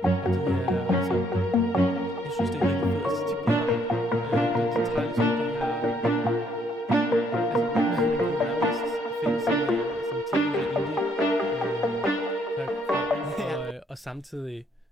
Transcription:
0.00 1.29 E6 soft
0.04 0.13 F#2 medium
0.04 0.17 F#3 medium
0.04 0.25 C#4 soft
0.04 3.43 A#4 soft
0.26 0.34 F#2 soft
0.26 0.34 A#3 soft
0.26 0.39 F#4 medium
0.47 0.56 F#2 soft
0.47 0.56 F#3 soft
0.47 0.60 C#4 soft
0.68 0.77 F#2 soft
0.68 0.77 A#3 soft
0.68 0.81 F#4 medium
0.89 0.98 F#2 medium
0.89 1.02 F#3 medium
0.89 1.10 C#4 medium
1.10 1.20 F#2 soft
1.10 1.21 A#3 soft
1.10 1.24 F#4 medium
1.32 1.42 F#2 soft
1.32 1.42 F#3 soft
1.32 1.45 F#4 medium
1.54 1.63 F#2 soft
1.54 1.67 A#3 medium
1.54 1.63 A#3 soft
1.75 1.84 F#2 medium
1.75 1.88 F#3 medium
1.75 1.96 C#4 medium
2.39 2.49 F#2 soft
2.39 2.52 A#3 soft
2.39 2.48 A#3 soft
2.61 2.70 F#2 medium
2.61 2.74 F#3 medium
2.61 2.82 C#4 medium
2.83 2.91 F#2 soft
2.83 2.92 A#3 soft
2.83 2.96 C#4 medium
3.05 5.58 C#5 soft
3.05 5.58 C#6 soft
3.47 3.56 A#2 medium
3.47 3.60 A#3 medium
3.47 3.68 D4 medium
3.47 6.87 A#4 medium
3.68 3.77 A#2 soft
3.68 3.77 A#3 soft
3.68 3.81 A#4 medium
3.90 3.98 A#2 soft
3.90 3.99 F3 soft
3.90 4.03 F4 soft
4.12 4.20 A#2 soft
4.12 4.21 A#3 soft
4.12 4.25 A#4 medium
4.32 4.41 A#2 medium
4.32 4.46 A#3 medium
4.32 4.54 D4 medium
4.32 6.86 F4 soft
4.32 6.86 F5 medium
4.54 4.62 A#2 soft
4.54 4.64 A#3 soft
4.54 4.68 A#4 medium
4.75 4.83 A#2 soft
4.75 4.86 F3 soft
4.75 4.89 A#4 medium
4.97 5.05 A#2 soft
4.97 5.06 A#3 soft
4.97 5.10 D4 soft
5.17 5.25 A#2 medium
5.17 5.32 A#3 medium
5.17 5.39 D4 medium
5.61 7.75 G5 medium
5.82 5.90 A#2 soft
5.82 5.93 A#3 soft
5.82 5.96 D4 soft
6.04 6.12 A#2 medium
6.04 6.18 A#3 medium
6.04 6.25 D4 medium
6.24 6.32 A#2 soft
6.24 6.35 A#3 soft
6.24 6.39 F4 medium
6.89 6.97 A#2 medium
6.89 7.04 A#3 medium
6.89 7.11 D4 medium
6.89 10.29 A#4 medium
7.11 7.19 A#2 soft
7.11 7.21 A#3 soft
7.11 7.25 A#4 medium
7.32 7.40 A#2 medium
7.32 7.43 F3 soft
7.32 7.47 F4 medium
7.32 9.86 F5 soft
7.54 7.62 A#2 soft
7.54 7.64 A#3 soft
7.54 7.68 A#4 medium
7.76 7.84 A#2 medium
7.76 7.89 A#3 medium
7.76 7.97 D4 medium
7.76 10.29 G5 medium
7.97 8.05 A#2 soft
7.97 8.06 A#3 soft
7.97 8.11 A#4 medium
8.18 8.26 A#2 soft
8.18 8.27 F3 medium
8.18 8.32 A#4 medium
8.40 8.48 A#2 soft
8.40 8.49 A#3 soft
8.40 8.53 D4 soft
8.61 8.69 A#2 medium
8.61 8.75 A#3 medium
8.61 8.82 D4 medium
9.26 9.34 A#2 soft
9.26 9.34 A#3 medium
9.26 9.39 D4 medium
9.47 9.55 A#2 medium
9.47 9.60 A#3 medium
9.47 9.68 D4 medium
9.69 9.77 A#2 medium
9.69 9.78 A#3 soft
9.69 9.82 F4 medium
10.33 10.41 G2 medium
10.33 10.46 G3 medium
10.33 10.53 D4 medium
10.33 13.71 A#4 medium
10.54 10.62 G2 soft
10.54 10.63 A#3 soft
10.54 10.67 G4 medium
10.76 10.84 G2 medium
10.76 10.84 G3 soft
10.76 10.89 D4 medium
10.97 11.06 G2 soft
10.97 11.06 A#3 soft
10.97 11.10 G4 medium
11.18 11.27 G2 medium
11.18 11.32 G3 medium
11.18 11.39 D4 medium
11.18 13.71 E5 soft
11.40 11.49 G2 soft
11.40 11.50 A#3 soft
11.40 11.53 G4 medium
11.61 11.70 G2 soft
11.61 11.71 G3 medium
11.61 11.74 G4 medium
11.83 11.92 G2 soft
11.83 11.96 A#3 medium
11.83 11.93 A#3 soft
12.04 12.13 G2 medium
12.04 12.17 G3 medium
12.04 12.25 D4 medium
12.68 12.77 G2 soft
12.68 12.81 A#3 medium
12.68 12.78 A#3 soft
12.89 12.99 G2 medium
12.89 13.02 G3 medium
12.89 13.11 D4 medium
12.89 13.71 C#6 medium
13.11 13.21 G2 soft
13.11 13.21 A#3 soft
13.11 13.24 D4 medium

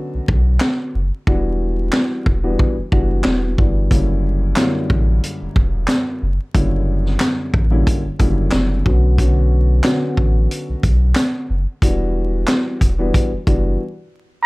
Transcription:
0.00 0.96 D3 medium
0.00 0.96 F#3 medium
0.00 0.96 B3 medium
0.00 0.96 C#4 medium
0.00 0.96 F#4 loud
0.14 0.20 B1 medium
0.28 0.58 B1 medium
0.28 kick loud
0.60 snare loud
0.60 clap medium
0.95 1.11 F#1 medium
1.27 1.89 E1 loud
1.27 2.34 E3 medium
1.27 2.34 G3 medium
1.27 2.34 B3 medium
1.27 2.34 D4 medium
1.27 2.35 F#4 loud
1.27 kick loud
1.92 snare loud
1.92 clap medium
2.26 2.56 E1 medium
2.26 kick medium
2.43 2.74 E3 medium
2.43 2.74 G3 medium
2.43 2.74 B3 medium
2.43 2.74 D4 medium
2.43 2.74 F#4 medium
2.59 kick loud
2.78 2.84 F#1 soft
2.92 3.22 F#1 medium
2.92 3.53 E3 medium
2.92 3.53 G3 medium
2.92 3.53 B3 medium
2.92 3.53 D4 medium
2.92 3.53 F#4 loud
2.92 kick medium
3.24 3.55 E1 loud
3.24 snare loud
3.24 clap medium
3.58 3.88 G1 loud
3.58 3.89 E3 medium
3.58 3.89 G3 medium
3.58 3.89 B3 medium
3.58 3.89 D4 medium
3.58 3.89 F#4 medium
3.58 kick medium
3.91 4.53 F#1 loud
3.91 4.52 F#2 medium
3.91 4.52 D3 medium
3.91 4.52 G3 medium
3.91 4.52 A#3 medium
3.91 4.52 C#4 medium
3.91 4.52 E4 loud
3.91 kick loud
3.91 closed hi-hat loud
4.56 6.23 F#2 medium
4.56 6.24 D3 medium
4.56 6.24 G3 medium
4.56 6.24 A#3 medium
4.56 6.24 C#4 medium
4.56 6.24 E4 medium
4.56 snare loud
4.56 clap medium
4.56 closed hi-hat medium
4.90 5.20 A1 loud
4.90 kick medium
5.24 closed hi-hat medium
5.42 5.47 E1 soft
5.56 5.86 E1 medium
5.56 kick medium
5.87 snare loud
5.87 clap medium
5.87 closed hi-hat medium
6.22 6.38 F#1 medium
6.55 7.17 F#1 loud
6.55 7.61 F#2 medium
6.55 7.62 D3 medium
6.55 7.62 G3 medium
6.55 7.62 A#3 medium
6.55 7.62 C#4 medium
6.55 7.62 E4 loud
6.55 kick loud
6.55 closed hi-hat loud
7.06 snare soft
7.20 snare loud
7.20 clap medium
7.20 closed hi-hat medium
7.54 7.83 A1 medium
7.54 kick medium
7.71 8.01 F#2 medium
7.71 8.01 D3 medium
7.71 8.01 G3 medium
7.71 8.02 A#3 medium
7.71 8.02 C#4 medium
7.71 8.02 E4 loud
7.87 kick loud
7.87 closed hi-hat medium
8.05 8.11 F#1 medium
8.19 8.49 F#1 medium
8.19 8.81 F#2 medium
8.19 8.81 D3 medium
8.19 8.81 G3 medium
8.19 8.81 A#3 medium
8.19 8.81 C#4 medium
8.19 8.81 E4 loud
8.19 kick medium
8.19 closed hi-hat medium
8.51 8.82 F#1 medium
8.51 snare loud
8.51 clap medium
8.51 closed hi-hat medium
8.85 9.81 B1 medium
8.85 9.16 D3 medium
8.85 9.16 F#3 medium
8.85 9.16 B3 medium
8.85 9.16 C#4 medium
8.85 9.16 F#4 medium
8.85 kick medium
9.18 9.80 D3 loud
9.18 9.80 F#3 medium
9.18 9.80 B3 medium
9.18 9.80 C#4 medium
9.18 9.80 F#4 medium
9.18 kick loud
9.18 closed hi-hat loud
9.83 11.51 D3 medium
9.83 11.51 F#3 medium
9.83 11.51 B3 medium
9.83 11.51 C#4 medium
9.83 11.51 F#4 loud
9.83 snare loud
9.83 clap medium
9.83 closed hi-hat medium
10.17 10.47 A1 medium
10.17 kick medium
10.51 closed hi-hat medium
10.69 10.75 B1 soft
10.83 11.13 B1 medium
10.83 kick loud
10.83 closed hi-hat medium
11.15 snare loud
11.15 clap medium
11.15 closed hi-hat medium
11.50 11.66 F#1 medium
11.82 12.44 E1 loud
11.82 12.89 E3 medium
11.82 12.89 G3 medium
11.82 12.89 B3 medium
11.82 12.89 D4 medium
11.82 12.89 F#4 loud
11.82 kick loud
11.82 closed hi-hat loud
12.47 snare loud
12.47 clap medium
12.47 closed hi-hat medium
12.81 13.11 E1 medium
12.81 kick medium
12.81 closed hi-hat medium
12.99 13.29 E3 medium
12.99 13.29 G3 medium
12.99 13.29 B3 loud
12.99 13.29 D4 medium
12.99 13.29 F#4 medium
13.14 kick loud
13.14 closed hi-hat medium
13.33 13.38 F#1 soft
13.47 13.77 F#1 medium
13.47 13.80 E3 medium
13.47 13.80 G3 medium
13.47 13.80 B3 medium
13.47 13.80 D4 medium
13.47 13.80 F#4 loud
13.47 kick medium
13.47 closed hi-hat medium

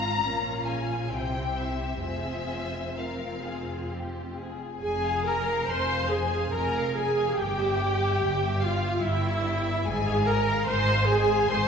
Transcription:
0.00 0.21 G#1 medium
0.00 0.21 G#2 medium
0.00 0.21 C4 medium
0.00 0.22 F4 medium
0.00 0.23 F5 medium
0.00 0.62 A#5 medium
0.22 1.10 A#1 medium
0.22 1.10 A#2 soft
0.22 1.10 C#4 soft
0.22 1.08 F4 medium
0.22 0.67 A#4 soft
0.22 1.10 F5 soft
0.66 1.10 G#4 soft
0.66 1.10 G#5 medium
1.09 2.02 C2 medium
1.09 2.03 C3 soft
1.09 2.02 C4 soft
1.09 2.03 E4 soft
1.09 2.02 G4 soft
1.09 2.01 C5 soft
1.09 1.56 G5 medium
1.57 2.02 E5 medium
2.02 4.56 F1 soft
2.02 4.57 F2 soft
2.02 2.95 C4 soft
2.02 2.95 F4 soft
2.02 2.97 G#4 soft
2.02 2.95 C5 soft
2.02 2.95 E5 medium
2.97 4.58 C4 medium
2.97 4.58 F4 medium
2.97 3.40 A#4 medium
2.97 3.90 F5 soft
3.43 3.90 G#4 soft
3.91 4.37 G4 soft
4.37 4.82 G#4 soft
4.81 5.58 F1 medium
4.81 5.59 F2 medium
4.81 5.23 G#4 medium
4.81 5.23 G#5 medium
4.81 5.03 G#5 medium
5.05 5.26 F5 medium
5.26 5.69 A#4 medium
5.26 5.48 G#5 soft
5.26 5.68 A#5 medium
5.49 5.70 F5 soft
5.68 6.43 F1 medium
5.68 6.43 F2 medium
5.68 6.11 C5 medium
5.68 5.89 G#5 medium
5.68 6.11 C6 medium
5.91 6.12 F5 medium
6.11 6.53 G#4 medium
6.11 6.53 G#5 medium
6.11 6.33 G#5 medium
6.34 6.54 F5 soft
6.51 7.27 F1 medium
6.51 7.27 F2 medium
6.51 6.95 A#4 medium
6.51 6.73 G#5 medium
6.51 6.94 A#5 medium
6.76 6.96 F5 medium
6.94 7.38 G#4 medium
6.94 7.36 G#5 medium
6.98 7.18 G#5 medium
7.18 7.38 F5 medium
7.35 8.11 G1 medium
7.35 8.11 G2 medium
7.35 8.63 G4 loud
7.35 8.59 G5 medium
7.41 7.59 G5 medium
7.59 7.79 E5 medium
7.81 8.01 G5 medium
8.02 8.22 E5 medium
8.21 8.94 G1 medium
8.21 8.94 G2 medium
8.21 8.42 G5 medium
8.43 8.63 E5 medium
8.61 9.04 F4 medium
8.61 9.03 F5 medium
8.61 8.84 G5 medium
8.83 9.04 E5 soft
9.03 9.77 G1 medium
9.03 9.77 G2 medium
9.03 9.88 E4 medium
9.03 9.87 E5 medium
9.03 9.23 G5 medium
9.24 9.45 E5 medium
9.45 9.66 G5 medium
9.66 9.87 E5 medium
9.85 10.60 G#1 medium
9.85 10.60 G#2 medium
9.85 10.29 G#4 medium
9.85 10.06 G#5 medium
9.85 10.28 G#5 medium
10.08 10.29 F5 medium
10.28 10.70 A#4 loud
10.28 10.49 G#5 medium
10.28 10.69 A#5 medium
10.50 10.70 F5 medium
10.68 11.40 G#1 medium
10.68 11.40 G#2 medium
10.68 11.09 C5 loud
10.68 10.88 G#5 medium
10.68 11.09 C6 medium
10.89 11.10 F5 medium
11.07 11.50 G#4 loud
11.07 11.48 G#5 medium
11.07 11.29 G#5 medium
11.32 11.51 F5 medium
11.48 11.67 G#1 medium
11.48 11.67 G#2 medium
11.48 11.67 C5 medium
11.48 11.67 G#5 medium
11.48 11.67 C6 medium

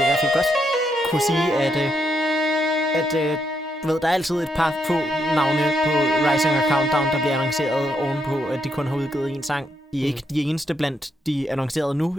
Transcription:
0.00 0.17 F5 medium
0.16 0.53 D#5 medium
0.55 0.73 C#5 medium
0.73 0.93 B4 medium
0.94 1.13 A#4 medium
1.13 1.33 G#4 medium
1.34 1.54 F4 medium
1.54 3.82 D#4 medium
4.37 9.24 D#4 medium

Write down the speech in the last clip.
i hvert fald godt kunne sige, at, øh, at øh, du ved, der er altid et par få navne på Rising og Countdown, der bliver annonceret ovenpå, at de kun har udgivet en sang. De er Mm. ikke de eneste blandt de annoncerede nu.